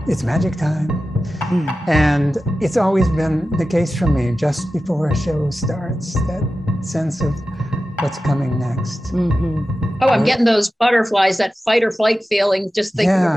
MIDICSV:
0, 0, Header, 1, 3, 480
1, 0, Start_track
1, 0, Tempo, 525855
1, 817, Time_signature, 4, 2, 24, 8
1, 9463, End_track
2, 0, Start_track
2, 0, Title_t, "Taiko and cinematic ensemble drums"
2, 85, Note_on_c, 9, 48, 50
2, 176, Note_off_c, 9, 48, 0
2, 328, Note_on_c, 9, 47, 84
2, 329, Note_on_c, 9, 48, 70
2, 332, Note_on_c, 9, 45, 87
2, 419, Note_off_c, 9, 47, 0
2, 421, Note_off_c, 9, 48, 0
2, 423, Note_off_c, 9, 45, 0
2, 572, Note_on_c, 9, 48, 49
2, 664, Note_off_c, 9, 48, 0
2, 693, Note_on_c, 9, 48, 54
2, 784, Note_off_c, 9, 48, 0
2, 811, Note_on_c, 9, 41, 92
2, 812, Note_on_c, 9, 48, 69
2, 814, Note_on_c, 9, 45, 84
2, 818, Note_on_c, 9, 47, 84
2, 903, Note_off_c, 9, 41, 0
2, 903, Note_off_c, 9, 48, 0
2, 906, Note_off_c, 9, 45, 0
2, 910, Note_off_c, 9, 47, 0
2, 1052, Note_on_c, 9, 47, 80
2, 1053, Note_on_c, 9, 48, 52
2, 1057, Note_on_c, 9, 45, 88
2, 1143, Note_off_c, 9, 47, 0
2, 1144, Note_off_c, 9, 48, 0
2, 1148, Note_off_c, 9, 45, 0
2, 1174, Note_on_c, 9, 48, 52
2, 1265, Note_off_c, 9, 48, 0
2, 1292, Note_on_c, 9, 37, 61
2, 1296, Note_on_c, 9, 48, 62
2, 1297, Note_off_c, 9, 37, 0
2, 1297, Note_on_c, 9, 37, 60
2, 1387, Note_off_c, 9, 48, 0
2, 1388, Note_off_c, 9, 37, 0
2, 1534, Note_on_c, 9, 37, 62
2, 1537, Note_on_c, 9, 48, 50
2, 1539, Note_off_c, 9, 37, 0
2, 1539, Note_on_c, 9, 37, 61
2, 1628, Note_off_c, 9, 48, 0
2, 1630, Note_off_c, 9, 37, 0
2, 1657, Note_on_c, 9, 48, 50
2, 1749, Note_off_c, 9, 48, 0
2, 1774, Note_on_c, 9, 45, 83
2, 1774, Note_on_c, 9, 47, 86
2, 1776, Note_on_c, 9, 41, 103
2, 1779, Note_on_c, 9, 48, 60
2, 1865, Note_off_c, 9, 45, 0
2, 1865, Note_off_c, 9, 47, 0
2, 1867, Note_off_c, 9, 41, 0
2, 1871, Note_off_c, 9, 48, 0
2, 2019, Note_on_c, 9, 48, 47
2, 2110, Note_off_c, 9, 48, 0
2, 2253, Note_on_c, 9, 47, 88
2, 2257, Note_on_c, 9, 45, 88
2, 2259, Note_on_c, 9, 48, 65
2, 2344, Note_off_c, 9, 47, 0
2, 2348, Note_off_c, 9, 45, 0
2, 2351, Note_off_c, 9, 48, 0
2, 2502, Note_on_c, 9, 48, 41
2, 2593, Note_off_c, 9, 48, 0
2, 2621, Note_on_c, 9, 48, 48
2, 2712, Note_off_c, 9, 48, 0
2, 2736, Note_on_c, 9, 45, 86
2, 2737, Note_on_c, 9, 47, 83
2, 2739, Note_on_c, 9, 41, 95
2, 2742, Note_on_c, 9, 48, 58
2, 2827, Note_off_c, 9, 45, 0
2, 2828, Note_off_c, 9, 47, 0
2, 2831, Note_off_c, 9, 41, 0
2, 2833, Note_off_c, 9, 48, 0
2, 2984, Note_on_c, 9, 48, 47
2, 3075, Note_off_c, 9, 48, 0
2, 3100, Note_on_c, 9, 48, 48
2, 3192, Note_off_c, 9, 48, 0
2, 3214, Note_on_c, 9, 45, 87
2, 3224, Note_on_c, 9, 47, 74
2, 3225, Note_on_c, 9, 48, 52
2, 3305, Note_off_c, 9, 45, 0
2, 3315, Note_off_c, 9, 47, 0
2, 3316, Note_off_c, 9, 48, 0
2, 3453, Note_on_c, 9, 45, 64
2, 3465, Note_on_c, 9, 48, 51
2, 3470, Note_on_c, 9, 47, 61
2, 3544, Note_off_c, 9, 45, 0
2, 3556, Note_off_c, 9, 48, 0
2, 3562, Note_off_c, 9, 47, 0
2, 3576, Note_on_c, 9, 45, 64
2, 3585, Note_on_c, 9, 48, 46
2, 3591, Note_on_c, 9, 47, 67
2, 3667, Note_off_c, 9, 45, 0
2, 3676, Note_off_c, 9, 48, 0
2, 3682, Note_off_c, 9, 47, 0
2, 3692, Note_on_c, 9, 45, 86
2, 3697, Note_on_c, 9, 48, 61
2, 3702, Note_on_c, 9, 47, 84
2, 3703, Note_on_c, 9, 41, 88
2, 3784, Note_off_c, 9, 45, 0
2, 3788, Note_off_c, 9, 48, 0
2, 3794, Note_off_c, 9, 47, 0
2, 3795, Note_off_c, 9, 41, 0
2, 4179, Note_on_c, 9, 48, 76
2, 4270, Note_off_c, 9, 48, 0
2, 4421, Note_on_c, 9, 48, 50
2, 4512, Note_off_c, 9, 48, 0
2, 4540, Note_on_c, 9, 48, 56
2, 4632, Note_off_c, 9, 48, 0
2, 4658, Note_on_c, 9, 45, 92
2, 4658, Note_on_c, 9, 47, 87
2, 4659, Note_on_c, 9, 48, 77
2, 4662, Note_on_c, 9, 41, 88
2, 4749, Note_off_c, 9, 45, 0
2, 4749, Note_off_c, 9, 47, 0
2, 4751, Note_off_c, 9, 48, 0
2, 4753, Note_off_c, 9, 41, 0
2, 5021, Note_on_c, 9, 48, 51
2, 5113, Note_off_c, 9, 48, 0
2, 5138, Note_on_c, 9, 45, 84
2, 5138, Note_on_c, 9, 47, 83
2, 5142, Note_on_c, 9, 48, 62
2, 5229, Note_off_c, 9, 45, 0
2, 5229, Note_off_c, 9, 47, 0
2, 5234, Note_off_c, 9, 48, 0
2, 5377, Note_on_c, 9, 45, 84
2, 5377, Note_on_c, 9, 47, 84
2, 5384, Note_on_c, 9, 48, 52
2, 5468, Note_off_c, 9, 45, 0
2, 5469, Note_off_c, 9, 47, 0
2, 5475, Note_off_c, 9, 48, 0
2, 5500, Note_on_c, 9, 48, 46
2, 5591, Note_off_c, 9, 48, 0
2, 5612, Note_on_c, 9, 45, 93
2, 5621, Note_on_c, 9, 41, 91
2, 5621, Note_on_c, 9, 47, 85
2, 5622, Note_on_c, 9, 48, 62
2, 5703, Note_off_c, 9, 45, 0
2, 5712, Note_off_c, 9, 41, 0
2, 5712, Note_off_c, 9, 47, 0
2, 5713, Note_off_c, 9, 48, 0
2, 5854, Note_on_c, 9, 45, 86
2, 5861, Note_on_c, 9, 47, 91
2, 5863, Note_on_c, 9, 48, 48
2, 5945, Note_off_c, 9, 45, 0
2, 5952, Note_off_c, 9, 47, 0
2, 5954, Note_off_c, 9, 48, 0
2, 5982, Note_on_c, 9, 48, 42
2, 6073, Note_off_c, 9, 48, 0
2, 6092, Note_on_c, 9, 45, 88
2, 6097, Note_on_c, 9, 47, 84
2, 6101, Note_on_c, 9, 48, 62
2, 6183, Note_off_c, 9, 45, 0
2, 6189, Note_off_c, 9, 47, 0
2, 6193, Note_off_c, 9, 48, 0
2, 6341, Note_on_c, 9, 48, 41
2, 6432, Note_off_c, 9, 48, 0
2, 6460, Note_on_c, 9, 48, 48
2, 6551, Note_off_c, 9, 48, 0
2, 6573, Note_on_c, 9, 45, 79
2, 6576, Note_on_c, 9, 47, 80
2, 6577, Note_on_c, 9, 41, 81
2, 6582, Note_on_c, 9, 48, 55
2, 6665, Note_off_c, 9, 45, 0
2, 6667, Note_off_c, 9, 47, 0
2, 6669, Note_off_c, 9, 41, 0
2, 6673, Note_off_c, 9, 48, 0
2, 6823, Note_on_c, 9, 48, 48
2, 6914, Note_off_c, 9, 48, 0
2, 6933, Note_on_c, 9, 45, 56
2, 6936, Note_on_c, 9, 47, 64
2, 6942, Note_on_c, 9, 48, 45
2, 7025, Note_off_c, 9, 45, 0
2, 7027, Note_off_c, 9, 47, 0
2, 7034, Note_off_c, 9, 48, 0
2, 7051, Note_on_c, 9, 45, 80
2, 7051, Note_on_c, 9, 47, 74
2, 7064, Note_on_c, 9, 48, 50
2, 7142, Note_off_c, 9, 47, 0
2, 7143, Note_off_c, 9, 45, 0
2, 7155, Note_off_c, 9, 48, 0
2, 7289, Note_on_c, 9, 37, 66
2, 7293, Note_off_c, 9, 37, 0
2, 7293, Note_on_c, 9, 37, 61
2, 7302, Note_on_c, 9, 48, 49
2, 7384, Note_off_c, 9, 37, 0
2, 7393, Note_off_c, 9, 48, 0
2, 7421, Note_on_c, 9, 48, 44
2, 7512, Note_off_c, 9, 48, 0
2, 7531, Note_on_c, 9, 45, 86
2, 7535, Note_on_c, 9, 47, 86
2, 7543, Note_on_c, 9, 48, 54
2, 7622, Note_off_c, 9, 45, 0
2, 7626, Note_off_c, 9, 47, 0
2, 7635, Note_off_c, 9, 48, 0
2, 7771, Note_on_c, 9, 45, 84
2, 7773, Note_on_c, 9, 47, 78
2, 7779, Note_on_c, 9, 48, 44
2, 7862, Note_off_c, 9, 45, 0
2, 7864, Note_off_c, 9, 47, 0
2, 7870, Note_off_c, 9, 48, 0
2, 8008, Note_on_c, 9, 45, 84
2, 8010, Note_on_c, 9, 47, 82
2, 8015, Note_on_c, 9, 48, 67
2, 8099, Note_off_c, 9, 45, 0
2, 8101, Note_off_c, 9, 47, 0
2, 8106, Note_off_c, 9, 48, 0
2, 8250, Note_on_c, 9, 41, 65
2, 8258, Note_on_c, 9, 48, 49
2, 8341, Note_off_c, 9, 41, 0
2, 8349, Note_off_c, 9, 48, 0
2, 8377, Note_on_c, 9, 48, 48
2, 8468, Note_off_c, 9, 48, 0
2, 8487, Note_on_c, 9, 45, 91
2, 8489, Note_on_c, 9, 41, 88
2, 8490, Note_on_c, 9, 47, 82
2, 8494, Note_on_c, 9, 48, 65
2, 8578, Note_off_c, 9, 45, 0
2, 8580, Note_off_c, 9, 41, 0
2, 8581, Note_off_c, 9, 47, 0
2, 8586, Note_off_c, 9, 48, 0
2, 8733, Note_on_c, 9, 48, 50
2, 8824, Note_off_c, 9, 48, 0
2, 8843, Note_on_c, 9, 47, 66
2, 8849, Note_on_c, 9, 45, 58
2, 8851, Note_on_c, 9, 48, 45
2, 8934, Note_off_c, 9, 47, 0
2, 8940, Note_off_c, 9, 45, 0
2, 8942, Note_off_c, 9, 48, 0
2, 8965, Note_on_c, 9, 47, 80
2, 8968, Note_on_c, 9, 45, 83
2, 8968, Note_on_c, 9, 48, 59
2, 9056, Note_off_c, 9, 47, 0
2, 9059, Note_off_c, 9, 45, 0
2, 9059, Note_off_c, 9, 48, 0
2, 9197, Note_on_c, 9, 37, 68
2, 9204, Note_on_c, 9, 48, 52
2, 9209, Note_off_c, 9, 37, 0
2, 9209, Note_on_c, 9, 37, 64
2, 9296, Note_off_c, 9, 48, 0
2, 9300, Note_off_c, 9, 37, 0
2, 9323, Note_on_c, 9, 48, 47
2, 9414, Note_off_c, 9, 48, 0
2, 9463, End_track
3, 0, Start_track
3, 0, Title_t, "Drums"
3, 333, Note_on_c, 9, 76, 38
3, 425, Note_off_c, 9, 76, 0
3, 819, Note_on_c, 9, 76, 48
3, 910, Note_off_c, 9, 76, 0
3, 1304, Note_on_c, 9, 76, 37
3, 1395, Note_off_c, 9, 76, 0
3, 1785, Note_on_c, 9, 76, 52
3, 1876, Note_off_c, 9, 76, 0
3, 2267, Note_on_c, 9, 76, 42
3, 2359, Note_off_c, 9, 76, 0
3, 2752, Note_on_c, 9, 76, 55
3, 2843, Note_off_c, 9, 76, 0
3, 3228, Note_on_c, 9, 76, 40
3, 3319, Note_off_c, 9, 76, 0
3, 3711, Note_on_c, 9, 76, 53
3, 3803, Note_off_c, 9, 76, 0
3, 4186, Note_on_c, 9, 76, 39
3, 4278, Note_off_c, 9, 76, 0
3, 4663, Note_on_c, 9, 76, 54
3, 4754, Note_off_c, 9, 76, 0
3, 5145, Note_on_c, 9, 76, 40
3, 5236, Note_off_c, 9, 76, 0
3, 5627, Note_on_c, 9, 76, 52
3, 5718, Note_off_c, 9, 76, 0
3, 6099, Note_on_c, 9, 76, 41
3, 6190, Note_off_c, 9, 76, 0
3, 6578, Note_on_c, 9, 76, 51
3, 6669, Note_off_c, 9, 76, 0
3, 6820, Note_on_c, 9, 76, 38
3, 6911, Note_off_c, 9, 76, 0
3, 6934, Note_on_c, 9, 76, 41
3, 7026, Note_off_c, 9, 76, 0
3, 7053, Note_on_c, 9, 76, 44
3, 7144, Note_off_c, 9, 76, 0
3, 7299, Note_on_c, 9, 76, 37
3, 7390, Note_off_c, 9, 76, 0
3, 7415, Note_on_c, 9, 76, 36
3, 7506, Note_off_c, 9, 76, 0
3, 7540, Note_on_c, 9, 76, 47
3, 7632, Note_off_c, 9, 76, 0
3, 7779, Note_on_c, 9, 76, 38
3, 7870, Note_off_c, 9, 76, 0
3, 7895, Note_on_c, 9, 76, 34
3, 7986, Note_off_c, 9, 76, 0
3, 8017, Note_on_c, 9, 76, 45
3, 8108, Note_off_c, 9, 76, 0
3, 8259, Note_on_c, 9, 76, 34
3, 8350, Note_off_c, 9, 76, 0
3, 8378, Note_on_c, 9, 76, 34
3, 8469, Note_off_c, 9, 76, 0
3, 8496, Note_on_c, 9, 76, 48
3, 8588, Note_off_c, 9, 76, 0
3, 8735, Note_on_c, 9, 76, 36
3, 8826, Note_off_c, 9, 76, 0
3, 8851, Note_on_c, 9, 76, 35
3, 8942, Note_off_c, 9, 76, 0
3, 8972, Note_on_c, 9, 76, 43
3, 9063, Note_off_c, 9, 76, 0
3, 9211, Note_on_c, 9, 76, 38
3, 9302, Note_off_c, 9, 76, 0
3, 9324, Note_on_c, 9, 76, 36
3, 9416, Note_off_c, 9, 76, 0
3, 9463, End_track
0, 0, End_of_file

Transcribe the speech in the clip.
it's magic time. Mm. And it's always been the case for me just before a show starts, that sense of what's coming next. Mm-hmm. Oh, I'm getting those butterflies, that fight or flight feeling, just thinking yeah.